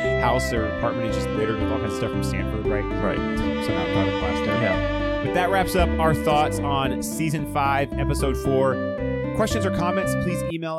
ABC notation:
X:1
M:5/4
L:1/16
Q:1/4=114
K:C
V:1 name="Clarinet"
e4 d2 c2 B2 A2 G6 z2 | G2 A4 B6 B2 d e d2 d2 | B16 z4 | E2 G4 d2 B2 c2 d3 d3 c2 |]
V:2 name="Nylon-string guitar"
G2 E2 E2 D2 E2 D2 D2 E2 D2 E2 | G2 E2 E2 D2 E2 D2 D2 E2 D2 E2 | G2 E2 E2 D2 E2 D2 D2 E2 D2 E2 | E2 D2 E2 C2 C2 D2 E2 D2 C2 D2 |]
V:3 name="Viola"
C16- C4 | D16- D4- | D16- D2 z2 | z16 z4 |]
V:4 name="Upright bass" clef=bass
C,,4 E,,4 C,,4 E,,4 C,,4 | G,,,4 D,,4 G,,,4 D,,4 G,,,4 | G,,,4 D,,4 G,,,4 D,,4 G,,,4 | C,,4 G,,4 C,,4 G,,4 C,,4 |]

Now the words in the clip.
house or apartment is just littered with all kinds of stuff from Stanford, right? Right. Somehow taught a class there. Yeah. But that wraps up our thoughts on season five, episode four. Questions or comments, please email